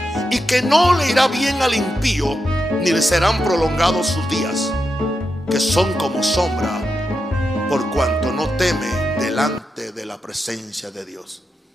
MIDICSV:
0, 0, Header, 1, 6, 480
1, 0, Start_track
1, 0, Tempo, 462250
1, 868, Time_signature, 7, 3, 24, 8
1, 9950, End_track
2, 0, Start_track
2, 0, Title_t, "Accordion"
2, 0, Program_c, 0, 21
2, 0, Note_on_c, 0, 80, 117
2, 151, Note_on_c, 0, 78, 81
2, 160, Note_off_c, 0, 80, 0
2, 352, Note_off_c, 0, 78, 0
2, 869, Note_on_c, 0, 78, 99
2, 1130, Note_off_c, 0, 78, 0
2, 1136, Note_on_c, 0, 76, 74
2, 1344, Note_off_c, 0, 76, 0
2, 1355, Note_on_c, 0, 78, 76
2, 1444, Note_off_c, 0, 78, 0
2, 1546, Note_on_c, 0, 80, 109
2, 1834, Note_on_c, 0, 78, 82
2, 1837, Note_off_c, 0, 80, 0
2, 2034, Note_off_c, 0, 78, 0
2, 2551, Note_on_c, 0, 75, 104
2, 2808, Note_on_c, 0, 73, 79
2, 2811, Note_off_c, 0, 75, 0
2, 3010, Note_on_c, 0, 75, 71
2, 3021, Note_off_c, 0, 73, 0
2, 3206, Note_off_c, 0, 75, 0
2, 3229, Note_on_c, 0, 76, 94
2, 3519, Note_off_c, 0, 76, 0
2, 3521, Note_on_c, 0, 78, 91
2, 3739, Note_off_c, 0, 78, 0
2, 3746, Note_on_c, 0, 76, 86
2, 4029, Note_off_c, 0, 76, 0
2, 4037, Note_on_c, 0, 75, 80
2, 4246, Note_on_c, 0, 73, 87
2, 4248, Note_off_c, 0, 75, 0
2, 5372, Note_off_c, 0, 73, 0
2, 5936, Note_on_c, 0, 75, 101
2, 6178, Note_on_c, 0, 73, 78
2, 6183, Note_off_c, 0, 75, 0
2, 6385, Note_off_c, 0, 73, 0
2, 6385, Note_on_c, 0, 75, 73
2, 6594, Note_off_c, 0, 75, 0
2, 6601, Note_on_c, 0, 78, 97
2, 6875, Note_on_c, 0, 76, 86
2, 6884, Note_off_c, 0, 78, 0
2, 7093, Note_on_c, 0, 75, 79
2, 7095, Note_off_c, 0, 76, 0
2, 7382, Note_off_c, 0, 75, 0
2, 7387, Note_on_c, 0, 73, 71
2, 7582, Note_off_c, 0, 73, 0
2, 7598, Note_on_c, 0, 72, 99
2, 8061, Note_on_c, 0, 73, 71
2, 8070, Note_off_c, 0, 72, 0
2, 8268, Note_on_c, 0, 75, 92
2, 8271, Note_off_c, 0, 73, 0
2, 8558, Note_off_c, 0, 75, 0
2, 8558, Note_on_c, 0, 73, 80
2, 8770, Note_on_c, 0, 72, 86
2, 8777, Note_off_c, 0, 73, 0
2, 9278, Note_on_c, 0, 75, 107
2, 9286, Note_off_c, 0, 72, 0
2, 9527, Note_on_c, 0, 73, 79
2, 9534, Note_off_c, 0, 75, 0
2, 9620, Note_off_c, 0, 73, 0
2, 9747, Note_on_c, 0, 75, 90
2, 9950, Note_off_c, 0, 75, 0
2, 9950, End_track
3, 0, Start_track
3, 0, Title_t, "Violin"
3, 0, Program_c, 1, 40
3, 0, Note_on_c, 1, 68, 90
3, 140, Note_off_c, 1, 68, 0
3, 178, Note_on_c, 1, 66, 59
3, 366, Note_off_c, 1, 66, 0
3, 889, Note_on_c, 1, 66, 75
3, 1115, Note_off_c, 1, 66, 0
3, 1143, Note_on_c, 1, 64, 62
3, 1328, Note_off_c, 1, 64, 0
3, 1363, Note_on_c, 1, 66, 76
3, 1450, Note_off_c, 1, 66, 0
3, 1573, Note_on_c, 1, 68, 93
3, 1823, Note_off_c, 1, 68, 0
3, 1854, Note_on_c, 1, 66, 65
3, 2044, Note_off_c, 1, 66, 0
3, 2558, Note_on_c, 1, 63, 90
3, 2789, Note_off_c, 1, 63, 0
3, 2818, Note_on_c, 1, 61, 64
3, 3006, Note_off_c, 1, 61, 0
3, 3019, Note_on_c, 1, 63, 68
3, 3211, Note_off_c, 1, 63, 0
3, 3233, Note_on_c, 1, 64, 91
3, 3493, Note_off_c, 1, 64, 0
3, 3527, Note_on_c, 1, 66, 64
3, 3721, Note_off_c, 1, 66, 0
3, 3750, Note_on_c, 1, 64, 83
3, 4004, Note_off_c, 1, 64, 0
3, 4028, Note_on_c, 1, 63, 67
3, 4223, Note_off_c, 1, 63, 0
3, 4234, Note_on_c, 1, 61, 75
3, 5366, Note_off_c, 1, 61, 0
3, 5934, Note_on_c, 1, 63, 77
3, 6158, Note_off_c, 1, 63, 0
3, 6172, Note_on_c, 1, 61, 60
3, 6362, Note_off_c, 1, 61, 0
3, 6384, Note_on_c, 1, 63, 75
3, 6573, Note_off_c, 1, 63, 0
3, 6578, Note_on_c, 1, 66, 79
3, 6844, Note_off_c, 1, 66, 0
3, 6859, Note_on_c, 1, 64, 62
3, 7065, Note_off_c, 1, 64, 0
3, 7080, Note_on_c, 1, 63, 83
3, 7347, Note_off_c, 1, 63, 0
3, 7356, Note_on_c, 1, 61, 65
3, 7566, Note_off_c, 1, 61, 0
3, 7573, Note_on_c, 1, 60, 80
3, 8011, Note_off_c, 1, 60, 0
3, 8039, Note_on_c, 1, 61, 71
3, 8236, Note_off_c, 1, 61, 0
3, 8243, Note_on_c, 1, 63, 85
3, 8516, Note_off_c, 1, 63, 0
3, 8532, Note_on_c, 1, 61, 58
3, 8741, Note_off_c, 1, 61, 0
3, 8751, Note_on_c, 1, 60, 75
3, 9226, Note_off_c, 1, 60, 0
3, 9258, Note_on_c, 1, 63, 82
3, 9499, Note_off_c, 1, 63, 0
3, 9516, Note_on_c, 1, 61, 63
3, 9611, Note_off_c, 1, 61, 0
3, 9734, Note_on_c, 1, 63, 74
3, 9922, Note_off_c, 1, 63, 0
3, 9950, End_track
4, 0, Start_track
4, 0, Title_t, "Nylon-string guitar"
4, 0, Program_c, 2, 24
4, 154, Note_on_c, 2, 56, 68
4, 161, Note_on_c, 2, 60, 59
4, 163, Note_on_c, 2, 63, 61
4, 173, Note_on_c, 2, 68, 75
4, 335, Note_off_c, 2, 56, 0
4, 337, Note_off_c, 2, 60, 0
4, 338, Note_off_c, 2, 63, 0
4, 344, Note_off_c, 2, 68, 0
4, 645, Note_on_c, 2, 56, 70
4, 652, Note_on_c, 2, 60, 61
4, 656, Note_on_c, 2, 63, 64
4, 671, Note_on_c, 2, 68, 81
4, 831, Note_off_c, 2, 56, 0
4, 835, Note_off_c, 2, 60, 0
4, 837, Note_off_c, 2, 63, 0
4, 845, Note_off_c, 2, 68, 0
4, 1122, Note_on_c, 2, 56, 67
4, 1127, Note_on_c, 2, 60, 50
4, 1133, Note_on_c, 2, 63, 55
4, 1137, Note_on_c, 2, 68, 65
4, 1299, Note_off_c, 2, 56, 0
4, 1300, Note_off_c, 2, 60, 0
4, 1304, Note_off_c, 2, 63, 0
4, 1306, Note_off_c, 2, 68, 0
4, 1330, Note_on_c, 2, 56, 61
4, 1337, Note_on_c, 2, 60, 47
4, 1341, Note_on_c, 2, 63, 51
4, 1350, Note_on_c, 2, 68, 62
4, 1507, Note_off_c, 2, 56, 0
4, 1511, Note_off_c, 2, 60, 0
4, 1513, Note_off_c, 2, 63, 0
4, 1518, Note_off_c, 2, 68, 0
4, 1822, Note_on_c, 2, 56, 71
4, 1828, Note_on_c, 2, 60, 64
4, 1836, Note_on_c, 2, 63, 67
4, 1845, Note_on_c, 2, 68, 74
4, 2009, Note_off_c, 2, 56, 0
4, 2012, Note_off_c, 2, 60, 0
4, 2015, Note_off_c, 2, 63, 0
4, 2020, Note_off_c, 2, 68, 0
4, 2321, Note_on_c, 2, 56, 71
4, 2332, Note_on_c, 2, 60, 54
4, 2336, Note_on_c, 2, 63, 65
4, 2340, Note_on_c, 2, 68, 79
4, 2510, Note_off_c, 2, 56, 0
4, 2516, Note_off_c, 2, 60, 0
4, 2517, Note_off_c, 2, 63, 0
4, 2520, Note_off_c, 2, 68, 0
4, 2801, Note_on_c, 2, 57, 60
4, 2807, Note_on_c, 2, 61, 59
4, 2816, Note_on_c, 2, 66, 53
4, 2825, Note_on_c, 2, 69, 69
4, 2978, Note_off_c, 2, 57, 0
4, 2981, Note_off_c, 2, 61, 0
4, 2986, Note_off_c, 2, 66, 0
4, 2990, Note_off_c, 2, 69, 0
4, 3019, Note_on_c, 2, 57, 55
4, 3026, Note_on_c, 2, 61, 56
4, 3026, Note_on_c, 2, 66, 55
4, 3035, Note_on_c, 2, 69, 57
4, 3193, Note_off_c, 2, 57, 0
4, 3194, Note_off_c, 2, 61, 0
4, 3196, Note_off_c, 2, 66, 0
4, 3200, Note_off_c, 2, 69, 0
4, 3502, Note_on_c, 2, 57, 72
4, 3506, Note_on_c, 2, 61, 64
4, 3522, Note_on_c, 2, 66, 63
4, 3525, Note_on_c, 2, 69, 76
4, 3689, Note_off_c, 2, 57, 0
4, 3691, Note_off_c, 2, 61, 0
4, 3699, Note_off_c, 2, 66, 0
4, 3700, Note_off_c, 2, 69, 0
4, 4000, Note_on_c, 2, 57, 54
4, 4006, Note_on_c, 2, 61, 45
4, 4011, Note_on_c, 2, 66, 46
4, 4015, Note_on_c, 2, 69, 53
4, 4190, Note_off_c, 2, 57, 0
4, 4193, Note_off_c, 2, 61, 0
4, 4194, Note_off_c, 2, 66, 0
4, 4197, Note_off_c, 2, 69, 0
4, 4483, Note_on_c, 2, 57, 61
4, 4492, Note_on_c, 2, 61, 51
4, 4495, Note_on_c, 2, 66, 55
4, 4502, Note_on_c, 2, 69, 68
4, 4659, Note_off_c, 2, 57, 0
4, 4664, Note_off_c, 2, 66, 0
4, 4665, Note_off_c, 2, 61, 0
4, 4669, Note_off_c, 2, 69, 0
4, 4676, Note_on_c, 2, 57, 56
4, 4684, Note_on_c, 2, 61, 49
4, 4696, Note_on_c, 2, 66, 54
4, 4700, Note_on_c, 2, 69, 62
4, 4861, Note_off_c, 2, 57, 0
4, 4865, Note_off_c, 2, 61, 0
4, 4871, Note_off_c, 2, 66, 0
4, 4872, Note_off_c, 2, 69, 0
4, 5186, Note_on_c, 2, 57, 75
4, 5188, Note_on_c, 2, 61, 65
4, 5195, Note_on_c, 2, 66, 71
4, 5200, Note_on_c, 2, 69, 78
4, 5371, Note_off_c, 2, 57, 0
4, 5371, Note_off_c, 2, 61, 0
4, 5375, Note_off_c, 2, 66, 0
4, 5378, Note_off_c, 2, 69, 0
4, 5683, Note_on_c, 2, 57, 70
4, 5688, Note_on_c, 2, 61, 62
4, 5694, Note_on_c, 2, 66, 55
4, 5699, Note_on_c, 2, 69, 83
4, 5871, Note_off_c, 2, 57, 0
4, 5873, Note_off_c, 2, 61, 0
4, 5877, Note_off_c, 2, 66, 0
4, 5879, Note_off_c, 2, 69, 0
4, 6166, Note_on_c, 2, 56, 58
4, 6171, Note_on_c, 2, 60, 55
4, 6177, Note_on_c, 2, 63, 61
4, 6183, Note_on_c, 2, 68, 66
4, 6341, Note_off_c, 2, 56, 0
4, 6343, Note_off_c, 2, 60, 0
4, 6346, Note_off_c, 2, 63, 0
4, 6349, Note_off_c, 2, 68, 0
4, 6365, Note_on_c, 2, 56, 62
4, 6370, Note_on_c, 2, 60, 50
4, 6375, Note_on_c, 2, 63, 54
4, 6379, Note_on_c, 2, 68, 65
4, 6545, Note_off_c, 2, 56, 0
4, 6548, Note_off_c, 2, 60, 0
4, 6550, Note_off_c, 2, 63, 0
4, 6552, Note_off_c, 2, 68, 0
4, 6852, Note_on_c, 2, 56, 77
4, 6855, Note_on_c, 2, 60, 66
4, 6862, Note_on_c, 2, 63, 58
4, 6870, Note_on_c, 2, 68, 78
4, 7044, Note_off_c, 2, 56, 0
4, 7045, Note_off_c, 2, 60, 0
4, 7048, Note_off_c, 2, 63, 0
4, 7052, Note_off_c, 2, 68, 0
4, 7355, Note_on_c, 2, 56, 55
4, 7367, Note_on_c, 2, 60, 57
4, 7371, Note_on_c, 2, 63, 51
4, 7377, Note_on_c, 2, 68, 68
4, 7547, Note_off_c, 2, 56, 0
4, 7553, Note_off_c, 2, 60, 0
4, 7554, Note_off_c, 2, 63, 0
4, 7557, Note_off_c, 2, 68, 0
4, 7836, Note_on_c, 2, 56, 61
4, 7839, Note_on_c, 2, 60, 64
4, 7847, Note_on_c, 2, 63, 57
4, 7848, Note_on_c, 2, 68, 66
4, 8016, Note_off_c, 2, 56, 0
4, 8016, Note_off_c, 2, 60, 0
4, 8021, Note_off_c, 2, 63, 0
4, 8021, Note_off_c, 2, 68, 0
4, 8032, Note_on_c, 2, 56, 52
4, 8043, Note_on_c, 2, 60, 56
4, 8050, Note_on_c, 2, 63, 48
4, 8053, Note_on_c, 2, 68, 60
4, 8218, Note_off_c, 2, 56, 0
4, 8224, Note_off_c, 2, 60, 0
4, 8226, Note_off_c, 2, 63, 0
4, 8229, Note_off_c, 2, 68, 0
4, 8521, Note_on_c, 2, 56, 69
4, 8528, Note_on_c, 2, 60, 60
4, 8534, Note_on_c, 2, 63, 67
4, 8540, Note_on_c, 2, 68, 72
4, 8718, Note_off_c, 2, 56, 0
4, 8722, Note_off_c, 2, 60, 0
4, 8724, Note_off_c, 2, 63, 0
4, 8727, Note_off_c, 2, 68, 0
4, 9038, Note_on_c, 2, 56, 59
4, 9044, Note_on_c, 2, 60, 55
4, 9054, Note_on_c, 2, 63, 56
4, 9056, Note_on_c, 2, 68, 69
4, 9228, Note_off_c, 2, 56, 0
4, 9231, Note_off_c, 2, 60, 0
4, 9237, Note_off_c, 2, 63, 0
4, 9237, Note_off_c, 2, 68, 0
4, 9505, Note_on_c, 2, 57, 65
4, 9513, Note_on_c, 2, 61, 63
4, 9516, Note_on_c, 2, 66, 62
4, 9521, Note_on_c, 2, 69, 65
4, 9691, Note_off_c, 2, 57, 0
4, 9693, Note_off_c, 2, 61, 0
4, 9696, Note_off_c, 2, 66, 0
4, 9698, Note_off_c, 2, 69, 0
4, 9729, Note_on_c, 2, 57, 61
4, 9730, Note_on_c, 2, 61, 52
4, 9739, Note_on_c, 2, 66, 52
4, 9745, Note_on_c, 2, 69, 68
4, 9906, Note_off_c, 2, 61, 0
4, 9908, Note_off_c, 2, 57, 0
4, 9912, Note_off_c, 2, 66, 0
4, 9915, Note_off_c, 2, 69, 0
4, 9950, End_track
5, 0, Start_track
5, 0, Title_t, "Upright bass"
5, 0, Program_c, 3, 32
5, 0, Note_on_c, 3, 39, 95
5, 159, Note_off_c, 3, 39, 0
5, 367, Note_on_c, 3, 32, 90
5, 668, Note_off_c, 3, 32, 0
5, 866, Note_on_c, 3, 32, 64
5, 1019, Note_off_c, 3, 32, 0
5, 1542, Note_on_c, 3, 39, 78
5, 1844, Note_off_c, 3, 39, 0
5, 2039, Note_on_c, 3, 32, 97
5, 2343, Note_off_c, 3, 32, 0
5, 2544, Note_on_c, 3, 30, 71
5, 2698, Note_off_c, 3, 30, 0
5, 3215, Note_on_c, 3, 37, 88
5, 3519, Note_off_c, 3, 37, 0
5, 3715, Note_on_c, 3, 30, 96
5, 4021, Note_off_c, 3, 30, 0
5, 4226, Note_on_c, 3, 30, 69
5, 4379, Note_off_c, 3, 30, 0
5, 4908, Note_on_c, 3, 37, 87
5, 5208, Note_off_c, 3, 37, 0
5, 5409, Note_on_c, 3, 30, 84
5, 5710, Note_off_c, 3, 30, 0
5, 5906, Note_on_c, 3, 32, 87
5, 6059, Note_off_c, 3, 32, 0
5, 6583, Note_on_c, 3, 39, 88
5, 6885, Note_off_c, 3, 39, 0
5, 7083, Note_on_c, 3, 32, 90
5, 7386, Note_off_c, 3, 32, 0
5, 7592, Note_on_c, 3, 32, 81
5, 7743, Note_off_c, 3, 32, 0
5, 8263, Note_on_c, 3, 39, 96
5, 8564, Note_off_c, 3, 39, 0
5, 8765, Note_on_c, 3, 32, 90
5, 9067, Note_off_c, 3, 32, 0
5, 9263, Note_on_c, 3, 30, 73
5, 9417, Note_off_c, 3, 30, 0
5, 9950, End_track
6, 0, Start_track
6, 0, Title_t, "Darbuka"
6, 13, Note_on_c, 9, 63, 23
6, 117, Note_off_c, 9, 63, 0
6, 154, Note_on_c, 9, 63, 78
6, 258, Note_off_c, 9, 63, 0
6, 373, Note_on_c, 9, 63, 67
6, 477, Note_off_c, 9, 63, 0
6, 512, Note_on_c, 9, 63, 22
6, 616, Note_off_c, 9, 63, 0
6, 654, Note_on_c, 9, 63, 65
6, 758, Note_off_c, 9, 63, 0
6, 759, Note_on_c, 9, 63, 24
6, 863, Note_off_c, 9, 63, 0
6, 872, Note_on_c, 9, 64, 87
6, 976, Note_off_c, 9, 64, 0
6, 1128, Note_on_c, 9, 63, 51
6, 1228, Note_off_c, 9, 63, 0
6, 1228, Note_on_c, 9, 63, 23
6, 1324, Note_off_c, 9, 63, 0
6, 1324, Note_on_c, 9, 63, 54
6, 1428, Note_off_c, 9, 63, 0
6, 1428, Note_on_c, 9, 63, 24
6, 1526, Note_off_c, 9, 63, 0
6, 1526, Note_on_c, 9, 63, 62
6, 1630, Note_off_c, 9, 63, 0
6, 1673, Note_on_c, 9, 63, 23
6, 1777, Note_off_c, 9, 63, 0
6, 1810, Note_on_c, 9, 63, 68
6, 1914, Note_off_c, 9, 63, 0
6, 1933, Note_on_c, 9, 63, 22
6, 2030, Note_off_c, 9, 63, 0
6, 2030, Note_on_c, 9, 63, 59
6, 2134, Note_off_c, 9, 63, 0
6, 2173, Note_on_c, 9, 63, 22
6, 2277, Note_off_c, 9, 63, 0
6, 2309, Note_on_c, 9, 63, 57
6, 2413, Note_off_c, 9, 63, 0
6, 2431, Note_on_c, 9, 63, 24
6, 2535, Note_off_c, 9, 63, 0
6, 2542, Note_on_c, 9, 64, 75
6, 2646, Note_off_c, 9, 64, 0
6, 2802, Note_on_c, 9, 63, 59
6, 2906, Note_off_c, 9, 63, 0
6, 2906, Note_on_c, 9, 63, 23
6, 3010, Note_off_c, 9, 63, 0
6, 3014, Note_on_c, 9, 63, 51
6, 3118, Note_off_c, 9, 63, 0
6, 3124, Note_on_c, 9, 63, 23
6, 3221, Note_off_c, 9, 63, 0
6, 3221, Note_on_c, 9, 63, 60
6, 3325, Note_off_c, 9, 63, 0
6, 3514, Note_on_c, 9, 63, 67
6, 3618, Note_off_c, 9, 63, 0
6, 3729, Note_on_c, 9, 63, 62
6, 3832, Note_off_c, 9, 63, 0
6, 4018, Note_on_c, 9, 63, 57
6, 4122, Note_off_c, 9, 63, 0
6, 4129, Note_on_c, 9, 63, 26
6, 4233, Note_off_c, 9, 63, 0
6, 4239, Note_on_c, 9, 64, 78
6, 4343, Note_off_c, 9, 64, 0
6, 4360, Note_on_c, 9, 63, 25
6, 4464, Note_off_c, 9, 63, 0
6, 4484, Note_on_c, 9, 63, 57
6, 4588, Note_off_c, 9, 63, 0
6, 4591, Note_on_c, 9, 63, 22
6, 4693, Note_off_c, 9, 63, 0
6, 4693, Note_on_c, 9, 63, 53
6, 4797, Note_off_c, 9, 63, 0
6, 4805, Note_on_c, 9, 63, 21
6, 4895, Note_off_c, 9, 63, 0
6, 4895, Note_on_c, 9, 63, 55
6, 4999, Note_off_c, 9, 63, 0
6, 5048, Note_on_c, 9, 63, 19
6, 5152, Note_off_c, 9, 63, 0
6, 5185, Note_on_c, 9, 63, 63
6, 5289, Note_off_c, 9, 63, 0
6, 5405, Note_on_c, 9, 63, 52
6, 5405, Note_on_c, 9, 64, 55
6, 5509, Note_off_c, 9, 63, 0
6, 5509, Note_off_c, 9, 64, 0
6, 5688, Note_on_c, 9, 63, 57
6, 5792, Note_off_c, 9, 63, 0
6, 5799, Note_on_c, 9, 63, 22
6, 5902, Note_off_c, 9, 63, 0
6, 5909, Note_on_c, 9, 64, 84
6, 6013, Note_off_c, 9, 64, 0
6, 6164, Note_on_c, 9, 63, 56
6, 6268, Note_off_c, 9, 63, 0
6, 6272, Note_on_c, 9, 63, 23
6, 6368, Note_off_c, 9, 63, 0
6, 6368, Note_on_c, 9, 63, 53
6, 6466, Note_off_c, 9, 63, 0
6, 6466, Note_on_c, 9, 63, 25
6, 6570, Note_off_c, 9, 63, 0
6, 6575, Note_on_c, 9, 63, 60
6, 6679, Note_off_c, 9, 63, 0
6, 6862, Note_on_c, 9, 63, 63
6, 6965, Note_off_c, 9, 63, 0
6, 7087, Note_on_c, 9, 63, 70
6, 7191, Note_off_c, 9, 63, 0
6, 7378, Note_on_c, 9, 63, 61
6, 7482, Note_off_c, 9, 63, 0
6, 7490, Note_on_c, 9, 63, 27
6, 7594, Note_off_c, 9, 63, 0
6, 7594, Note_on_c, 9, 64, 84
6, 7697, Note_off_c, 9, 64, 0
6, 7843, Note_on_c, 9, 63, 59
6, 7947, Note_off_c, 9, 63, 0
6, 7955, Note_on_c, 9, 63, 25
6, 8049, Note_off_c, 9, 63, 0
6, 8049, Note_on_c, 9, 63, 66
6, 8153, Note_off_c, 9, 63, 0
6, 8165, Note_on_c, 9, 63, 25
6, 8265, Note_off_c, 9, 63, 0
6, 8265, Note_on_c, 9, 63, 65
6, 8368, Note_off_c, 9, 63, 0
6, 8556, Note_on_c, 9, 63, 70
6, 8659, Note_off_c, 9, 63, 0
6, 8663, Note_on_c, 9, 63, 20
6, 8766, Note_off_c, 9, 63, 0
6, 8766, Note_on_c, 9, 63, 59
6, 8870, Note_off_c, 9, 63, 0
6, 8915, Note_on_c, 9, 63, 22
6, 9019, Note_off_c, 9, 63, 0
6, 9055, Note_on_c, 9, 63, 66
6, 9155, Note_off_c, 9, 63, 0
6, 9155, Note_on_c, 9, 63, 28
6, 9259, Note_off_c, 9, 63, 0
6, 9263, Note_on_c, 9, 64, 71
6, 9367, Note_off_c, 9, 64, 0
6, 9521, Note_on_c, 9, 63, 70
6, 9625, Note_off_c, 9, 63, 0
6, 9735, Note_on_c, 9, 63, 58
6, 9839, Note_off_c, 9, 63, 0
6, 9839, Note_on_c, 9, 63, 26
6, 9942, Note_off_c, 9, 63, 0
6, 9950, End_track
0, 0, End_of_file